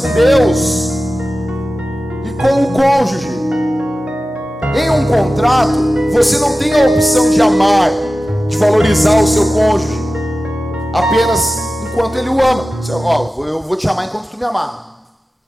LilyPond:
\new Staff \with { instrumentName = "Harp" } { \time 4/4 \key des \mixolydian \tempo 4 = 54 << { ees''2 aes''4 fis''4 | f''2 ees''2 | \key dis \minor eis''2 ais''2 | } \\ { <ees, fis dis' ais'>16 bes,16 ges16 f'16 bes'16 ges'16 bes'16 f'16 b,16 fis16 cis'16 dis'16 ais'16 cis''16 dis''16 cis''16 | des,16 aes,16 ces'16 ees'16 aes'16 ces''16 aes'16 ees'16 aes'16 ees'16 aes'16 ces''16 aes'16 ces'16 aes,16 ces'16 | dis,16 ais,16 ais16 cis'16 fis'16 ais'16 cis''16 ais'16 cis''16 ais'16 cis''16 ais'16 fis'16 ais16 ais,16 ais16 | } >> }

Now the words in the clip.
com Deus e com o cônjuge. Em um contrato, você não tem a opção de amar, de valorizar o seu cônjuge, apenas enquanto ele o ama. Você, ó, eu vou te amar enquanto tu me amar.